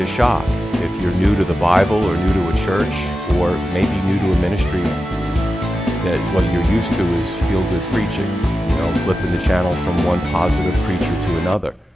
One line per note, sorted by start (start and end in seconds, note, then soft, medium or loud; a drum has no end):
0.00 0.12 G2 medium
0.00 0.21 A2 medium
0.00 0.21 E3 medium
0.00 0.23 A3 medium
0.00 0.22 C#4 medium
0.00 0.23 E4 medium
0.00 0.19 A4 medium
0.21 0.38 A1 medium
0.21 0.73 A2 medium
0.21 0.74 E3 loud
0.21 0.75 A3 medium
0.21 0.74 C#4 loud
0.21 0.75 E4 loud
0.21 kick medium
0.21 closed hi-hat medium
0.47 0.64 A1 medium
0.47 kick medium
0.47 closed hi-hat medium
0.60 closed hi-hat medium
0.73 0.90 A1 medium
0.73 0.98 A2 medium
0.73 0.99 E3 medium
0.73 1.00 A3 medium
0.73 1.00 C#4 medium
0.73 1.00 E4 medium
0.73 snare loud
0.73 closed hi-hat medium
0.99 1.15 G1 medium
0.99 1.23 A2 medium
0.99 1.24 E3 medium
0.99 1.26 A3 medium
0.99 1.24 C#4 medium
0.99 1.24 E4 medium
0.99 closed hi-hat medium
1.12 closed hi-hat medium
1.24 1.41 D2 medium
1.24 1.76 D3 medium
1.24 1.77 A3 medium
1.24 1.77 D4 medium
1.24 1.78 F#4 loud
1.24 kick loud
1.24 closed hi-hat medium
1.50 1.67 D2 medium
1.50 closed hi-hat medium
1.75 1.93 D2 medium
1.75 2.02 D3 medium
1.75 2.03 A3 medium
1.75 2.03 D4 loud
1.75 2.04 F#4 medium
1.75 2.02 D5 medium
1.75 snare loud
1.75 closed hi-hat medium
2.01 2.19 D2 medium
2.01 2.27 D3 medium
2.01 2.29 A3 medium
2.01 2.29 D4 medium
2.01 2.29 F#4 medium
2.01 2.15 E5 medium
2.01 closed hi-hat medium
2.14 2.66 E5 medium
2.14 closed hi-hat medium
2.27 2.44 D2 medium
2.27 2.79 D3 medium
2.27 2.81 A3 loud
2.27 2.79 D4 loud
2.27 2.80 F#4 loud
2.27 kick medium
2.27 closed hi-hat medium
2.53 2.70 A2 medium
2.53 kick medium
2.53 closed hi-hat medium
2.67 2.92 D5 medium
2.67 snare soft
2.79 3.12 D2 medium
2.79 3.04 D3 medium
2.79 3.06 A3 medium
2.79 3.05 D4 medium
2.79 3.06 F#4 loud
2.79 snare loud
2.79 closed hi-hat medium
2.93 3.30 C5 medium
3.05 3.29 D3 medium
3.05 3.31 A3 medium
3.05 3.30 D4 medium
3.05 3.31 F#4 medium
3.05 closed hi-hat medium
3.18 closed hi-hat medium
3.30 3.63 D2 medium
3.30 3.81 D3 loud
3.30 3.82 A3 medium
3.30 3.83 D4 loud
3.30 3.82 F#4 loud
3.30 4.31 A4 loud
3.30 kick loud
3.30 closed hi-hat medium
3.56 closed hi-hat medium
3.70 closed hi-hat medium
3.81 3.98 D2 medium
3.81 4.07 D3 medium
3.81 4.09 A3 medium
3.81 4.08 D4 medium
3.81 4.08 F#4 medium
3.81 snare loud
3.81 closed hi-hat medium
4.07 4.24 B2 medium
4.07 4.32 D3 medium
4.07 4.34 A3 medium
4.07 4.34 D4 medium
4.07 4.34 F#4 medium
4.07 closed hi-hat medium
4.33 4.50 D2 medium
4.33 4.84 D3 loud
4.33 4.85 A3 medium
4.33 4.85 D4 medium
4.33 4.85 F#4 loud
4.33 kick medium
4.33 closed hi-hat medium
4.58 4.75 D2 medium
4.58 5.60 E5 loud
4.58 kick medium
4.58 closed hi-hat medium
4.72 closed hi-hat medium
4.84 5.01 D2 medium
4.84 5.11 D3 medium
4.84 5.12 A3 medium
4.84 5.11 D4 medium
4.84 5.12 F#4 medium
4.84 snare loud
4.84 closed hi-hat medium
5.10 5.35 G#1 medium
5.10 5.35 D3 medium
5.10 5.37 A3 medium
5.10 5.36 D4 medium
5.10 5.36 F#4 medium
5.10 closed hi-hat medium
5.23 closed hi-hat medium
5.35 5.52 A1 medium
5.35 5.87 A2 medium
5.35 5.88 E3 medium
5.35 5.89 A3 loud
5.35 5.89 C#4 loud
5.35 5.89 E4 loud
5.35 6.63 A4 loud
5.35 kick loud
5.35 closed hi-hat medium
5.61 5.79 A1 medium
5.61 5.75 C5 medium
5.61 closed hi-hat medium
5.75 6.00 A4 medium
5.86 6.04 A1 medium
5.86 6.13 A2 medium
5.86 6.14 E3 medium
5.86 6.15 A3 medium
5.86 6.16 C#4 medium
5.86 6.16 E4 medium
5.86 snare loud
5.86 closed hi-hat medium
6.01 6.26 C5 medium
6.13 6.29 A1 medium
6.13 6.39 A2 medium
6.13 6.39 E3 medium
6.13 6.40 A3 medium
6.13 6.40 C#4 medium
6.13 6.41 E4 medium
6.13 closed hi-hat medium
6.26 6.64 G4 medium
6.26 closed hi-hat medium
6.38 6.55 A1 medium
6.38 6.89 A2 medium
6.38 6.90 E3 loud
6.38 6.91 A3 loud
6.38 6.91 C#4 loud
6.38 6.91 E4 loud
6.38 kick medium
6.38 closed hi-hat medium
6.63 6.81 E2 medium
6.63 6.88 A2 medium
6.63 6.89 E3 medium
6.63 6.90 A3 medium
6.63 6.89 C#4 medium
6.63 6.88 E4 medium
6.63 6.91 A4 medium
6.63 7.15 A4 loud
6.63 kick medium
6.63 closed hi-hat medium
6.89 7.23 A1 medium
6.89 7.14 A2 medium
6.89 7.15 E3 medium
6.89 7.16 A3 medium
6.89 7.16 C#4 medium
6.89 7.16 E4 medium
6.89 7.43 A4 medium
6.89 snare loud
6.89 closed hi-hat medium
7.16 7.40 A2 medium
7.16 7.40 E3 medium
7.16 7.42 A3 medium
7.16 7.41 C#4 medium
7.16 7.42 E4 medium
7.16 closed hi-hat medium
7.29 closed hi-hat medium
7.41 7.75 A1 medium
7.41 7.91 A2 medium
7.41 7.92 E3 medium
7.41 7.93 A3 medium
7.41 7.92 C#4 loud
7.41 7.93 E4 loud
7.41 8.69 A4 loud
7.41 kick loud
7.41 closed hi-hat medium
7.67 closed hi-hat medium
7.80 closed hi-hat medium
7.91 8.08 A1 medium
7.91 8.17 A2 medium
7.91 8.18 E3 medium
7.91 8.18 A3 medium
7.91 8.18 C#4 medium
7.91 8.19 E4 loud
7.91 snare loud
7.91 closed hi-hat medium
8.17 8.34 G2 medium
8.17 8.42 A2 medium
8.17 8.43 E3 medium
8.17 8.45 A3 medium
8.17 8.44 C#4 medium
8.17 8.45 E4 medium
8.17 closed hi-hat medium
8.43 8.60 A1 medium
8.43 8.93 A2 loud
8.43 8.94 E3 medium
8.43 8.95 A3 loud
8.43 8.95 C#4 loud
8.43 8.95 E4 loud
8.43 kick medium
8.43 closed hi-hat medium
8.69 8.86 A1 medium
8.69 8.94 A2 medium
8.69 8.94 E3 medium
8.69 8.96 A3 medium
8.69 8.94 C#4 medium
8.69 8.94 E4 medium
8.69 8.97 A4 medium
8.69 8.83 C5 medium
8.69 kick medium
8.69 closed hi-hat medium
8.82 8.95 E5 medium
8.82 closed hi-hat medium
8.94 9.11 A1 medium
8.94 9.19 A2 medium
8.94 9.20 E3 medium
8.94 9.21 A3 loud
8.94 9.20 C#4 medium
8.94 9.21 E4 medium
8.94 9.48 A4 medium
8.94 9.46 G5 medium
8.94 snare loud
8.94 closed hi-hat medium
9.20 9.37 G1 medium
9.20 9.45 A2 medium
9.20 9.46 E3 medium
9.20 9.47 A3 medium
9.20 9.46 C#4 medium
9.20 9.46 E4 medium
9.20 closed hi-hat medium
9.34 closed hi-hat medium
9.46 9.63 D2 loud
9.46 9.98 D3 loud
9.46 9.99 A3 loud
9.46 9.99 D4 loud
9.46 10.00 F#4 loud
9.46 10.74 A4 loud
9.46 kick loud
9.46 closed hi-hat medium
9.71 9.88 D2 medium
9.71 9.87 E5 medium
9.71 closed hi-hat medium
9.87 10.11 D5 loud
9.97 10.14 D2 medium
9.97 10.23 D3 medium
9.97 10.24 A3 medium
9.97 10.24 D4 medium
9.97 10.25 F#4 medium
9.97 snare loud
9.97 closed hi-hat medium
10.13 10.25 E5 medium
10.23 10.40 D2 medium
10.23 10.48 D3 medium
10.23 10.50 A3 medium
10.23 10.49 D4 medium
10.23 10.50 F#4 medium
10.23 10.74 F#5 loud
10.23 closed hi-hat medium
10.36 closed hi-hat medium
10.49 10.65 D2 medium
10.49 10.98 D3 loud
10.49 11.00 A3 loud
10.49 11.00 D4 loud
10.49 11.00 F#4 loud
10.49 kick medium
10.49 closed hi-hat medium
10.74 10.91 A2 medium
10.74 10.98 D3 medium
10.74 11.00 A3 medium
10.74 10.99 D4 medium
10.74 10.99 F#4 medium
10.74 11.01 A4 medium
10.74 kick medium
10.74 closed hi-hat medium
10.88 snare soft
11.00 11.34 G#1 medium
11.00 11.26 D3 loud
11.00 11.27 A3 medium
11.00 11.27 D4 medium
11.00 11.27 F#4 medium
11.00 11.53 A4 medium
11.00 snare loud
11.00 closed hi-hat medium
11.25 11.51 D3 medium
11.25 11.51 A3 medium
11.25 11.52 D4 loud
11.25 11.52 F#4 medium
11.25 11.52 C5 medium
11.25 closed hi-hat medium
11.38 closed hi-hat medium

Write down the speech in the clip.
a shock if you're new to the Bible or new to a church or maybe new to a ministry that what you're used to is feel good preaching, you know, flipping the channels from one positive preacher to another.